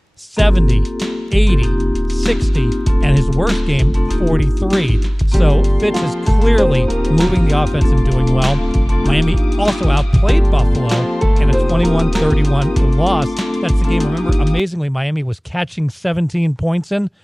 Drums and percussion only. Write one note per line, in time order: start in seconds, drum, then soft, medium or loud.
0.39 kick loud
0.39 closed hi-hat loud
0.55 closed hi-hat soft
0.69 closed hi-hat medium
0.85 closed hi-hat soft
1.00 snare loud
1.00 closed hi-hat loud
1.32 kick medium
1.32 closed hi-hat medium
1.47 closed hi-hat soft
1.63 closed hi-hat loud
1.80 closed hi-hat soft
1.95 closed hi-hat medium
2.10 closed hi-hat medium
2.23 snare loud
2.23 closed hi-hat medium
2.41 kick medium
2.41 closed hi-hat soft
2.55 closed hi-hat medium
2.72 closed hi-hat medium
2.86 kick loud
2.86 closed hi-hat loud
3.03 closed hi-hat soft
3.17 closed hi-hat medium
3.33 closed hi-hat soft
3.47 snare loud
3.47 closed hi-hat medium
3.79 kick medium
3.79 closed hi-hat medium
3.94 closed hi-hat medium
4.11 closed hi-hat medium
4.27 closed hi-hat soft
4.39 kick loud
4.39 closed hi-hat medium
4.57 closed hi-hat medium
4.70 snare loud
4.70 closed hi-hat medium
4.88 kick loud
4.88 closed hi-hat soft
5.02 snare soft
5.02 closed hi-hat medium
5.19 kick loud
5.19 closed hi-hat medium
5.34 kick loud
5.34 closed hi-hat loud
5.50 closed hi-hat soft
5.64 closed hi-hat medium
5.80 closed hi-hat soft
5.94 snare loud
5.94 closed hi-hat loud
6.26 kick loud
6.26 closed hi-hat medium
6.42 closed hi-hat medium
6.58 closed hi-hat loud
6.75 closed hi-hat soft
6.90 closed hi-hat medium
7.05 closed hi-hat medium
7.18 snare loud
7.18 closed hi-hat medium
7.35 kick loud
7.35 closed hi-hat soft
7.50 closed hi-hat medium
7.67 closed hi-hat medium
7.81 kick loud
7.81 closed hi-hat loud
7.97 closed hi-hat soft
8.12 closed hi-hat medium
8.27 closed hi-hat soft
8.42 snare loud
8.42 closed hi-hat loud
8.74 kick loud
8.74 closed hi-hat medium
8.89 closed hi-hat medium
9.06 closed hi-hat loud
9.22 closed hi-hat soft
9.34 kick loud
9.34 closed hi-hat medium
9.52 closed hi-hat medium
9.65 snare loud
9.65 closed hi-hat medium
9.83 kick loud
9.83 closed hi-hat soft
9.97 snare soft
9.97 closed hi-hat medium
10.14 kick loud
10.14 closed hi-hat medium
10.29 kick loud
10.29 closed hi-hat loud
10.45 closed hi-hat soft
10.59 closed hi-hat medium
10.75 closed hi-hat medium
10.89 snare loud
10.89 closed hi-hat loud
11.21 kick medium
11.21 closed hi-hat medium
11.36 closed hi-hat medium
11.53 closed hi-hat loud
11.69 closed hi-hat soft
11.85 closed hi-hat medium
11.99 closed hi-hat medium
12.13 snare loud
12.13 closed hi-hat medium
12.30 kick loud
12.30 closed hi-hat soft
12.45 closed hi-hat medium
12.62 closed hi-hat medium
12.76 kick loud
12.76 closed hi-hat loud
12.92 closed hi-hat soft
13.06 closed hi-hat medium
13.22 closed hi-hat medium
13.37 snare loud
13.37 closed hi-hat loud
13.54 closed hi-hat soft
13.69 kick loud
13.69 closed hi-hat medium
13.84 closed hi-hat medium
14.00 closed hi-hat loud
14.17 closed hi-hat soft
14.29 kick loud
14.29 closed hi-hat medium
14.47 closed hi-hat medium